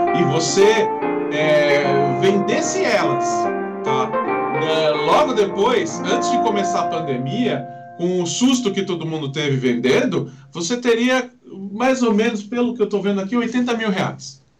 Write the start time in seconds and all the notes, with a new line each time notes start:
Already playing: A#2 F3 C4
0.07 G4
0.47 C4 D4
0.61 A4
1.01 D3 F3 C4 D4 G#4
1.41 F3
1.70 G#4
1.83 G2 G3 B3 D4 F4
2.23 A2
2.50 B2 D#4
2.63 C3 D#3 A#3
3.01 A#2 E4 F4
3.31 A2
3.44 G3 C4 G4
3.86 A3 A4
4.13 A#3 C5
4.25 C3 D#3 A#3 D4 F#4 G4
4.54 A#4
4.67 D3
4.94 D#3 A4
5.08 F2 F3 C4 D#4
5.49 G2
5.76 A2
5.89 A#2
5.94 F3
5.99 C4
6.04 D4
6.11 F4
6.56 C5
6.63 F5